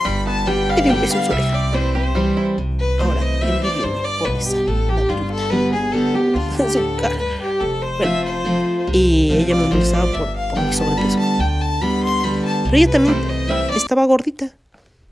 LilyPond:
<<
  \new Staff \with { instrumentName = "Fiddle" } { \time 3/4 \key c \major \tempo 4 = 143 b''8 a''8 g''8 f''8 g''8 f''8 | e''8 d''8 c''8 c''4~ c''16 r16 | r8 b'8 c''8 ees''8 e''8 d''8 | c''8 d''8 b'8 g'8 a'8 g'8 |
f'8 a'8 b'8 aes'8 a'8 g'8 | f'8 g'8 a'8 b'8 b'8 g'8 | a'8 c''8 e''8 c''4. | r4. d''8 c''8 d''8 |
e''8 f''8 g''8 a''8 b''8 a''8 | g''8 a''8 b''8 c'''8 b''8 a''8 | r8 b'8 c''8 ees''8 e''8 d''8 | }
  \new Staff \with { instrumentName = "Five-string banjo" } { \time 3/4 \key c \major g8 b8 d'8 g8 d'8 g8 | g8 c'8 e'8 g'8 g8 e'8 | r2. | r2. |
r2. | r2. | r2. | r2. |
r2. | r2. | r4 <g c' e'>8 r8 <g c' e'>8 r8 | }
  \new Staff \with { instrumentName = "Steel-string acoustic guitar" } { \time 3/4 \key c \major << { r4 <d g b g'>4 <d g b g'>4 | r4 <e g c' e'>8 <c' e'>8 <e g c' e'>4 | r4 <e a c' e'>4 <e a c' e'>4 | r2. |
r4 <d g b g'>8 <b g'>8 <d g b g'>8 <b g'>8 | r2. | r4 <f a c' f'>4 <f a c' f'>4 | r4 <f a c' f'>8 <c' f'>8 <f a c' f'>4 |
r4 <d g b g'>4 <d g b g'>4 | r4 <d g b g'>4 <d g b g'>4 | r4 <e a c' e'>4 <e a c' e'>8 <c' e'>8 | } \\ { g,2 r4 | c2 r4 | c2 r4 | g,4 b,4 a,4 |
g,2 r4 | d4 a,4 g,4 | f,2 r4 | c2 r4 |
g,2 r4 | d2 r4 | c2 r4 | } >> }
  \new Staff \with { instrumentName = "Upright bass" } { \clef bass \time 3/4 \key c \major g,,2. | c,2. | c,2. | g,,4 b,,4 a,,4 |
g,,2. | d,2. | f,,2. | c,4 b,,4 a,,4 |
g,,2. | d,2. | c,2. | }
>>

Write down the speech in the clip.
Le un beso en su oreja. Ahora, envidienme por besar una viruta en su cara. Bueno, y ella me molestaba por, por mi sobrepeso. Pero ella también estaba gordita.